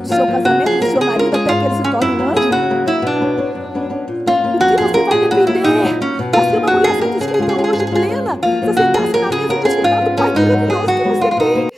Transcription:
0.09 nylon-string guitar F3 F#3 A#3, resonator guitar played with a steel bar F4
0.27 nylon-string guitar F3 F#3 A#3
0.45 nylon-string guitar C#3, resonator guitar played with a steel bar F#4
0.64 nylon-string guitar F3 F#3 A#3, resonator guitar played with a steel bar G#4
0.80 nylon-string guitar F3 F#3 A#3, resonator guitar played with a steel bar A#4
0.95 nylon-string guitar C#3
1.01 resonator guitar played with a steel bar G#4
1.15 nylon-string guitar G#3 C#4 F4, resonator guitar played with a steel bar A#4
1.32 nylon-string guitar G#3 C#4 F4, resonator guitar played with a steel bar G#4
1.48 nylon-string guitar G#2, resonator guitar played with a steel bar F4
1.69 nylon-string guitar G#3 C#4 F4
1.84 nylon-string guitar G#3 C#4 F4, resonator guitar played with a steel bar C#4
2.01 nylon-string guitar F#2, resonator guitar played with a steel bar E4
2.19 nylon-string guitar F#3 A#3 E4
2.34 nylon-string guitar F#3 A#3 E4, resonator guitar played with a steel bar G#4
2.51 nylon-string guitar C#3, resonator guitar played with a steel bar F#4
2.70 nylon-string guitar F#3 A#3 E4
2.86 nylon-string guitar F#3 A#3 E4, resonator guitar played with a steel bar E4
3.02 nylon-string guitar B2
3.07 resonator guitar played with a steel bar D4
3.21 nylon-string guitar B3 D4 C#5
3.37 nylon-string guitar B3 D4 C#5
3.55 nylon-string guitar F#2
3.75 nylon-string guitar B3 C#4 D4
3.90 nylon-string guitar B3 C#4 D4
4.08 nylon-string guitar A#2
4.26 nylon-string guitar A#3 C#4 F4, resonator guitar played with a steel bar F4
4.44 nylon-string guitar A#3 C#4 F4
4.60 nylon-string guitar F2, resonator guitar played with a steel bar F#4
4.78 nylon-string guitar A#3 C#4 F4, resonator guitar played with a steel bar G#4
4.94 nylon-string guitar A#3 C#4 F4, resonator guitar played with a steel bar A#4
5.11 nylon-string guitar A#2, resonator guitar played with a steel bar G#4
5.31 nylon-string guitar F#3 A#3 E4, resonator guitar played with a steel bar F#4
5.47 nylon-string guitar F#3 A#3 E4, resonator guitar played with a steel bar E4
5.64 nylon-string guitar A#2, resonator guitar played with a steel bar D#4
5.83 nylon-string guitar F#3 A#3 E4
6.00 nylon-string guitar F#3 A#3 E4, resonator guitar played with a steel bar C#4
6.19 nylon-string guitar B2
6.33 nylon-string guitar A#3 B3 D#4, resonator guitar played with a steel bar F4
6.53 nylon-string guitar A#3 B3 D#4
6.67 nylon-string guitar F#2, resonator guitar played with a steel bar F#4
6.84 nylon-string guitar A#3 B3, resonator guitar played with a steel bar G#4
6.89 nylon-string guitar D#4
7.01 nylon-string guitar A#3 B3 D#4, resonator guitar played with a steel bar A#4
7.20 nylon-string guitar C#3, resonator guitar played with a steel bar G#4
7.28 resonator guitar played with a steel bar G#4
7.34 resonator guitar played with a steel bar G#4
7.39 nylon-string guitar G#3 C#4 F4, resonator guitar played with a steel bar G#4
7.49 resonator guitar played with a steel bar G#4
7.56 nylon-string guitar G#3 C#4 F4, resonator guitar played with a steel bar G#4
7.64 resonator guitar played with a steel bar G#4
7.73 nylon-string guitar G#2, resonator guitar played with a steel bar G#4
7.80 resonator guitar played with a steel bar G#4
7.87 resonator guitar played with a steel bar G#4
7.91 nylon-string guitar G#3 C#4 F4
7.95 resonator guitar played with a steel bar G#4
8.09 nylon-string guitar G#3 C#4 F4
8.26 nylon-string guitar F#2
8.43 nylon-string guitar F3 F#3 A#3, resonator guitar played with a steel bar F4
8.62 nylon-string guitar F3 F#3 A#3
8.77 nylon-string guitar C#3, resonator guitar played with a steel bar F#4
8.94 nylon-string guitar F3 F#3 A#3, resonator guitar played with a steel bar G#4
9.14 nylon-string guitar F3 F#3 A#3, resonator guitar played with a steel bar A#4
9.30 nylon-string guitar C#3, resonator guitar played with a steel bar G#4
9.49 nylon-string guitar B3 C#4 F4, resonator guitar played with a steel bar A#4
9.65 nylon-string guitar B3 C#4 F4, resonator guitar played with a steel bar G#4
9.82 nylon-string guitar G#2, resonator guitar played with a steel bar F4
10.01 nylon-string guitar B3 C#4 F4
10.17 nylon-string guitar B3 C#4 F4, resonator guitar played with a steel bar C#4
10.35 nylon-string guitar G#2, resonator guitar played with a steel bar D#4
10.53 nylon-string guitar F#3 G#3 B3
10.67 nylon-string guitar F#3 G#3 B3, resonator guitar played with a steel bar G#4
10.86 nylon-string guitar D#3, resonator guitar played with a steel bar F#4
11.04 nylon-string guitar F#3 G#3 B3
11.20 nylon-string guitar F#3 G#3 B3, resonator guitar played with a steel bar F4
11.31 resonator guitar played with a steel bar F4
11.37 nylon-string guitar B2, resonator guitar played with a steel bar D#4
11.55 nylon-string guitar A#3 B3 D#4

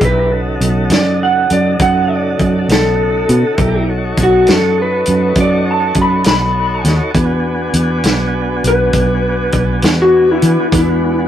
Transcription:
0.01 fingered electric bass B1, tonewheel organ D4 E4 G4 A#4, electric slide guitar B4, kick, closed hi-hat
0.31 tonewheel organ C#3 D#4 F#4 A4
0.61 fingered electric bass B1, closed hi-hat
0.90 fingered electric bass F#2, snare, closed hi-hat
0.94 electric slide guitar D5
1.23 electric slide guitar F#5
1.50 fingered electric bass F#2, electric slide guitar D5, closed hi-hat
1.79 fingered electric bass F#2, electric slide guitar F#5, kick, closed hi-hat
2.13 electric slide guitar D5
2.39 fingered electric bass F#2, kick, closed hi-hat
2.69 fingered electric bass B1, electric slide guitar A4, snare, closed hi-hat
3.29 fingered electric bass B2, closed hi-hat
3.56 fingered electric bass B1, tonewheel organ E4 G4 A#4 D5, kick, closed hi-hat
3.88 tonewheel organ D#4 F#4 A4 C#5
4.17 fingered electric bass B1, kick, closed hi-hat
4.23 electric slide guitar F#4
4.47 fingered electric bass F#2, snare, closed hi-hat
4.51 electric slide guitar A4
4.82 electric slide guitar B4
5.06 fingered electric bass F#2, closed hi-hat
5.35 fingered electric bass F#2, kick, closed hi-hat
5.40 electric slide guitar D5
5.71 electric slide guitar A5
5.95 fingered electric bass F#2, kick, closed hi-hat
6.02 electric slide guitar B5
6.24 fingered electric bass B1, electric slide guitar B5, snare, closed hi-hat
6.84 fingered electric bass D#2, snare, closed hi-hat
7.14 fingered electric bass E2, tonewheel organ B3 D4 F#4 G#4, kick, closed hi-hat
7.74 fingered electric bass E2, closed hi-hat
8.04 fingered electric bass B1, snare, closed hi-hat
8.64 fingered electric bass B1, electric slide guitar B4, closed hi-hat
8.93 fingered electric bass B1, kick, closed hi-hat
9.52 fingered electric bass B1, kick, closed hi-hat
9.82 fingered electric bass E2, snare, closed hi-hat
10.02 electric slide guitar F#4
10.32 electric slide guitar E4
10.42 fingered electric bass E3, closed hi-hat
10.71 fingered electric bass E2, tonewheel organ G#3 B3 D4 F#4, kick, closed hi-hat
10.78 electric slide guitar E4

